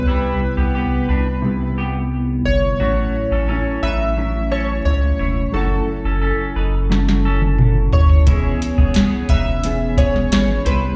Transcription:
Already playing: clean electric guitar C3 G3 B3 E4, synth keys B4
0.06 analog synth bass C2, clean electric guitar G3 E4
0.57 analog synth bass C2, clean electric guitar B3 G4
0.75 clean electric guitar B3 G4
1.09 analog synth bass C2, clean electric guitar D4 B4
1.42 clean electric guitar C3 G3 B3
1.47 clean electric guitar E4
1.78 clean electric guitar B3 G4
2.45 analog synth bass G1, synth keys C#5
2.80 analog synth bass A1, clean electric guitar A2 F#3 A3 C#4 E4 F#4
3.31 analog synth bass A1, clean electric guitar C#4 A4
3.48 clean electric guitar A2 F#3 C#4 E4 A4
3.82 analog synth bass A1, clean electric guitar D#4 B4, synth keys E5
4.17 clean electric guitar A2 F#3 C#4 E4
4.52 clean electric guitar C#4 A4, synth keys C#5
4.85 analog synth bass C#2, clean electric guitar A2 F#3 C#4 E4, synth keys C#5
5.19 analog synth bass E1, clean electric guitar E4 C#5
5.52 analog synth bass F#1, clean electric guitar F#3 A3 C#4 E4 F#4, synth keys A4
5.56 clean electric guitar A4
6.05 analog synth bass F#1, clean electric guitar C#4 A4
6.22 clean electric guitar C#4 A4
6.56 analog synth bass F#1, clean electric guitar D#4 B4
6.90 clean electric guitar F#3 C#4 E4 A4, snare
7.09 snare
7.25 clean electric guitar C#4 A4
7.42 high tom
7.59 clean electric guitar F#3 C#4 E4 A4, mid tom
7.93 analog synth bass F#1, synth keys C#5, floor tom
8.10 floor tom
8.26 analog synth bass E1, clean electric guitar E3 G#3 B3 C#4 E4, kick, closed hi-hat
8.31 clean electric guitar G#4
8.62 closed hi-hat
8.78 analog synth bass E1, clean electric guitar B3 G#4, kick
8.94 clean electric guitar B3 G#4, snare, closed hi-hat
9.29 analog synth bass E1, clean electric guitar D#4 B4, synth keys E5, kick, closed hi-hat
9.64 clean electric guitar E3 B3 C#4 G#4, closed hi-hat
9.97 clean electric guitar B3 G#4, synth keys C#5, kick, closed hi-hat
10.16 snare
10.31 analog synth bass G#1, clean electric guitar E3 B3 C#4 G#4, synth keys C#5, snare, closed hi-hat
10.65 analog synth bass C2, clean electric guitar G3 B3 E4 C5, synth keys B4, closed hi-hat
10.70 clean electric guitar C3

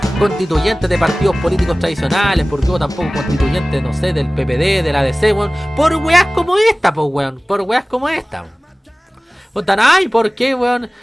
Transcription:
0.02 fretless electric bass C2, muted clean electric guitar stroke, snare, clap, closed hi-hat
0.16 clean electric guitar E4 F#4 C5, high conga, low conga
0.28 horn section F#4 A4 C5, muted clean electric guitar stroke, open hi-hat
0.42 muted clean electric guitar stroke
0.54 horn section E4 F#4 A4, muted clean electric guitar stroke, kick, closed hi-hat
0.67 muted clean electric guitar stroke, muted fretless electric bass stroke, muted conga
0.81 fretless electric bass A1, closed hi-hat
0.93 clean electric guitar E4 F#4 C5, closed hi-hat, high conga
1.06 clean electric guitar E4 F#4 D5, horn section F#4 A4 C5, snare, clap, closed hi-hat, high conga
1.20 fretless electric bass D2, muted clean electric guitar stroke, muted conga, low conga
1.32 fretless electric bass C2, clean electric guitar E4 F#4 C5, open hi-hat, low conga
1.46 fretless electric bass D2, muted clean electric guitar stroke, closed hi-hat
1.58 fretless electric bass F2, clean electric guitar A3 D#4 G4, kick, closed hi-hat
1.72 fretless electric bass F2, muted clean electric guitar stroke
1.84 muted clean electric guitar stroke, closed hi-hat, high conga
1.97 fretless electric bass D#2, clean electric guitar A3 D#4 A4
2.10 muted clean electric guitar stroke, snare, clap, closed hi-hat
2.23 clean electric guitar A3 D#4 G4, muted fretless electric bass stroke, high conga, low conga
2.36 fretless electric bass D#2, muted clean electric guitar stroke, kick, open hi-hat
2.50 muted clean electric guitar stroke
2.62 fretless electric bass C2, muted clean electric guitar stroke, kick, snare
2.76 muted clean electric guitar stroke, muted conga
2.89 snare
3.01 fretless electric bass D#2, clean electric guitar A3 D#4 G4, high conga
3.13 clean electric guitar A3 D#4 A4, muted fretless electric bass stroke, snare, muted conga, high conga
3.28 fretless electric bass D2, muted clean electric guitar stroke, snare, low conga
3.38 fretless electric bass D2, horn section A3 F#4 C5, clean electric guitar E4 F#4, kick, crash, high conga
3.43 clean electric guitar C5

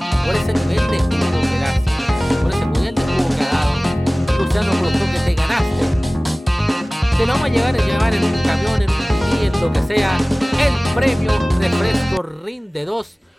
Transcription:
0.01 overdriven electric guitar F3
0.12 picked electric bass F1, overdriven electric guitar F3, kick, closed hi-hat
0.23 overdriven electric guitar A#3
0.34 overdriven electric guitar F3, tine electric piano C4 F4 G#4 D#5, closed hi-hat, high conga, low conga
0.45 picked electric bass F1
0.55 snare, closed hi-hat
0.68 low conga
0.77 picked electric bass F1, overdriven electric guitar G#3, synth pluck C5, kick, closed hi-hat, high conga
0.89 picked electric bass D#2, synth pluck C5
0.99 picked electric bass F2, kick, closed hi-hat
1.11 overdriven electric guitar A#3, closed hi-hat, high conga
1.21 overdriven electric guitar F3, tine electric piano C4 F4 G#4 D#5, snare, closed hi-hat
1.33 picked electric bass F1, overdriven electric guitar C4
1.43 snare, closed hi-hat, high conga
1.65 picked electric bass F1, closed hi-hat
1.76 kick
1.87 overdriven electric guitar D#3, kick, closed hi-hat
1.98 overdriven electric guitar A#3, snare
2.08 tine electric piano C4 F4 G#4 D#5, synth pluck G#4, kick, open hi-hat, high conga, low conga
2.21 picked electric bass F1, synth pluck A#4
2.30 synth pluck A#4, snare, closed hi-hat
2.42 kick, low conga
2.52 picked electric bass F1, synth pluck G#4, closed hi-hat, high conga
2.64 picked electric bass D#2
2.75 picked electric bass D#2, kick, closed hi-hat
2.97 picked electric bass F1, tine electric piano C4 F4 G#4 D#5, snare, closed hi-hat
3.08 picked electric bass F1, overdriven electric guitar F3
3.19 snare, closed hi-hat
3.29 snare, closed hi-hat, high conga
3.40 overdriven electric guitar C4, snare, closed hi-hat
3.52 picked electric bass F1, overdriven electric guitar F3, snare, closed hi-hat
3.62 picked electric bass F1, overdriven electric guitar F3, kick, closed hi-hat
3.74 overdriven electric guitar A#3
3.84 overdriven electric guitar F3, tine electric piano C4 F4 G#4 D#5, closed hi-hat, high conga, low conga
3.96 picked electric bass F1
4.07 snare, closed hi-hat
4.18 low conga
4.28 picked electric bass F1, overdriven electric guitar G#3, synth pluck C5, kick, closed hi-hat, high conga
4.39 picked electric bass D#2, synth pluck C5
4.50 picked electric bass F2, kick, closed hi-hat
4.61 overdriven electric guitar A#3, closed hi-hat, high conga
4.72 overdriven electric guitar F3, tine electric piano C4 F4 G#4 D#5, snare, closed hi-hat
4.84 picked electric bass F1, overdriven electric guitar C4
4.94 snare, closed hi-hat, high conga
5.16 picked electric bass F1, closed hi-hat
5.28 kick
5.37 overdriven electric guitar D#3, kick, closed hi-hat
5.49 overdriven electric guitar A#3, snare
5.59 tine electric piano C4 F4 G#4 D#5, synth pluck G#4, kick, open hi-hat, high conga, low conga
5.71 picked electric bass F1
5.81 snare, closed hi-hat
5.92 kick, low conga
6.03 picked electric bass F1, closed hi-hat, high conga
6.15 picked electric bass D#2
6.25 picked electric bass D#2, closed hi-hat
6.46 overdriven electric guitar F3, kick, closed hi-hat
6.59 picked electric bass G#1, overdriven electric guitar G#3
6.69 overdriven electric guitar F3, snare, closed hi-hat
6.81 high conga
6.91 overdriven electric guitar D#3, closed hi-hat
7.02 overdriven electric guitar A#3, kick
7.12 picked electric bass F1, overdriven electric guitar F3, kick, closed hi-hat
7.24 overdriven electric guitar A#3
7.34 overdriven electric guitar F3, tine electric piano C4 F4 G#4 D#5, closed hi-hat, high conga, low conga
7.46 picked electric bass F1
7.56 snare, closed hi-hat
7.68 low conga
7.78 picked electric bass F1, overdriven electric guitar G#3, synth pluck C5, kick, closed hi-hat, high conga
7.90 picked electric bass D#2, synth pluck C5
8.00 picked electric bass F2, kick, closed hi-hat
8.11 overdriven electric guitar A#3, closed hi-hat, high conga
8.22 overdriven electric guitar F3, tine electric piano C4 F4 G#4 D#5, snare, closed hi-hat
8.34 picked electric bass F1, overdriven electric guitar C4
8.44 snare, closed hi-hat, high conga
8.66 picked electric bass F1, closed hi-hat
8.78 kick
8.88 overdriven electric guitar D#3, kick, closed hi-hat
8.99 overdriven electric guitar A#3, snare
9.09 tine electric piano C4 F4 G#4 D#5, synth pluck G#4, kick, open hi-hat, high conga, low conga
9.21 picked electric bass F1, synth pluck A#4
9.31 synth pluck A#4, snare, closed hi-hat
9.43 kick, low conga
9.53 picked electric bass F1, synth pluck G#4, closed hi-hat, high conga
9.65 picked electric bass D#2
9.75 picked electric bass D#2, kick, closed hi-hat
9.97 picked electric bass F1, tine electric piano C4 F4 G#4 D#5, snare, closed hi-hat
10.09 picked electric bass F1, overdriven electric guitar F3
10.19 snare, closed hi-hat
10.30 snare, closed hi-hat, high conga
10.41 overdriven electric guitar C4, snare, closed hi-hat
10.52 picked electric bass F1, overdriven electric guitar F3, snare, closed hi-hat
10.63 picked electric bass F1, overdriven electric guitar F3, kick, closed hi-hat
10.75 overdriven electric guitar A#3
10.85 overdriven electric guitar F3, tine electric piano C4 F4 G#4 D#5, closed hi-hat, high conga, low conga
10.96 picked electric bass F1
11.06 snare, closed hi-hat
11.18 low conga
11.29 picked electric bass F1, overdriven electric guitar G#3, synth pluck C5, kick, closed hi-hat, high conga
11.40 picked electric bass D#2, synth pluck C5
11.50 picked electric bass F2, kick, closed hi-hat
11.62 overdriven electric guitar A#3, closed hi-hat, high conga
11.72 overdriven electric guitar F3, tine electric piano C4 F4 G#4 D#5, snare, closed hi-hat
11.84 picked electric bass F1, overdriven electric guitar C4
11.94 snare, closed hi-hat, high conga

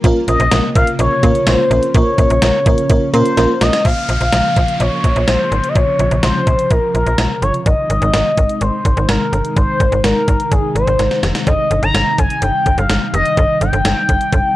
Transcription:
Already playing: string machine A#3 F4
0.04 fm bass A#1, string machine C3 C#3, fm electric piano A#3 C#4 F4 A#4, kick, closed hi-hat
0.28 fm bass A#1, fm electric piano A#3 C#4 F4 A#4, analog synth lead D#5, closed hi-hat
0.40 fm bass A#1, closed hi-hat
0.52 fm bass A#1, fm electric piano A#3 C#4 F4 A#4, snare, closed hi-hat
0.75 fm bass A#1, fm electric piano A#3 C#4 F4 A#4, analog synth lead F5, kick, closed hi-hat
0.87 closed hi-hat
0.99 fm bass A#1, fm electric piano A#3 C#4 F4 A#4, analog synth lead C#5, closed hi-hat
1.23 fm bass A#2, fm electric piano A#3 C#4 F4 A#4, kick, closed hi-hat
1.35 closed hi-hat
1.47 fm bass A#1, fm electric piano A#3 C#4 F4 C#5, analog synth lead C5, snare, closed hi-hat
1.71 fm bass A#1, fm electric piano A#3 C#4 F4 A#4, closed hi-hat
1.83 closed hi-hat
1.94 fm bass A#1, fm electric piano A#3 C#4 F4 A#4, string machine C#4, analog synth lead C#5, kick, closed hi-hat
2.18 fm bass A#1, fm electric piano A#3 C#4 F4 A#4, kick, closed hi-hat
2.30 fm bass A#1, closed hi-hat
2.42 fm bass A#1, fm electric piano A#3 C#4 F4 A#4, snare, closed hi-hat
2.66 fm bass A#1, fm electric piano A#3 C#4 F4 A#4, kick, closed hi-hat
2.78 closed hi-hat
2.90 fm bass A#1, fm electric piano A#3 C#4 F4 A#4, kick, closed hi-hat
3.13 fm bass A#2, fm electric piano A#3 C#4 F4 A#4, analog synth lead C5, closed hi-hat
3.26 closed hi-hat
3.37 fm bass A#1, fm electric piano A#3 C#4 F4 A#4, snare, closed hi-hat
3.61 fm bass A#1, fm electric piano A#3 C#4 F4 A#4, analog synth lead D#5, snare, closed hi-hat
3.73 snare, closed hi-hat
3.85 fm bass A#1, string machine C#3 F3 A#3 F4, analog synth lead F5, kick, closed hi-hat, downlifter
4.09 fm bass A#1, closed hi-hat
4.21 fm bass A#1, closed hi-hat
4.33 fm bass A#1, snare, closed hi-hat
4.56 fm bass A#1, kick, closed hi-hat
4.68 closed hi-hat
4.80 fm bass A#1, analog synth lead C#5, closed hi-hat
5.04 fm bass A#1, kick, closed hi-hat
5.16 fm bass A#1, closed hi-hat
5.28 fm bass A#1, analog synth lead C5, snare, closed hi-hat
5.52 fm bass G#1, closed hi-hat
5.64 closed hi-hat
5.69 analog synth lead D#5
5.75 fm bass A#1, string machine C3, analog synth lead C#5, kick, closed hi-hat
5.99 fm bass A#1, closed hi-hat
6.11 fm bass A#1, closed hi-hat
6.23 fm bass A#1, analog synth lead C5, snare, closed hi-hat
6.47 fm bass A#1, kick, closed hi-hat
6.59 closed hi-hat
6.71 fm bass A#1, analog synth lead A#4, kick, closed hi-hat
6.95 fm bass A#1, analog synth lead A#4, closed hi-hat
7.06 fm bass A#1, closed hi-hat
7.18 fm bass A#1, snare, closed hi-hat
7.42 fm bass G1, analog synth lead C#5, closed hi-hat
7.54 closed hi-hat
7.66 fm bass G#1, string machine C3 D#3 G#3 D#4, analog synth lead D#5, kick, closed hi-hat
7.90 fm bass G#1, closed hi-hat
8.02 fm bass G#1, closed hi-hat
8.14 fm bass G#1, snare, closed hi-hat
8.37 fm bass G#1, kick, closed hi-hat
8.49 closed hi-hat
8.61 fm bass G#1, analog synth lead C5, closed hi-hat
8.85 fm bass G#1, kick, closed hi-hat
8.97 fm bass G#1, closed hi-hat
9.09 fm bass G#1, analog synth lead A#4, snare, closed hi-hat
9.33 fm bass G1, closed hi-hat
9.45 closed hi-hat
9.56 fm bass G#1, analog synth lead C5, kick, closed hi-hat
9.80 fm bass G#1, kick, closed hi-hat
9.92 fm bass G#1, closed hi-hat
10.04 fm bass G#1, analog synth lead A#4, snare, closed hi-hat
10.28 fm bass G#1, kick, closed hi-hat
10.40 closed hi-hat
10.52 fm bass G#1, analog synth lead G#4, kick, closed hi-hat
10.75 fm bass G#1, analog synth lead C5, closed hi-hat
10.87 fm bass G#1, closed hi-hat
10.99 fm bass G#1, snare, closed hi-hat
11.11 snare
11.23 fm bass F1, snare, closed hi-hat
11.35 snare, closed hi-hat
11.47 fm bass G1, string machine G3, analog synth lead D#5, kick, closed hi-hat
11.71 fm bass G1, closed hi-hat
11.83 fm bass G1, analog synth lead A#5, closed hi-hat
11.94 fm bass G1, snare, closed hi-hat
12.18 fm bass G1, analog synth lead G#5, kick, closed hi-hat
12.30 closed hi-hat
12.42 fm bass G1, analog synth lead G5, closed hi-hat
12.66 fm bass G1, kick, closed hi-hat
12.78 fm bass G1, analog synth lead F5, closed hi-hat
12.90 fm bass G1, snare, closed hi-hat
13.13 fm bass F1, analog synth lead D#5, closed hi-hat
13.25 closed hi-hat
13.37 fm bass G1, kick, closed hi-hat
13.61 fm bass G1, analog synth lead G5, closed hi-hat
13.73 fm bass G1, closed hi-hat
13.85 fm bass G1, snare, closed hi-hat
14.09 fm bass G1, kick, closed hi-hat
14.21 closed hi-hat
14.32 fm bass G1, kick, closed hi-hat

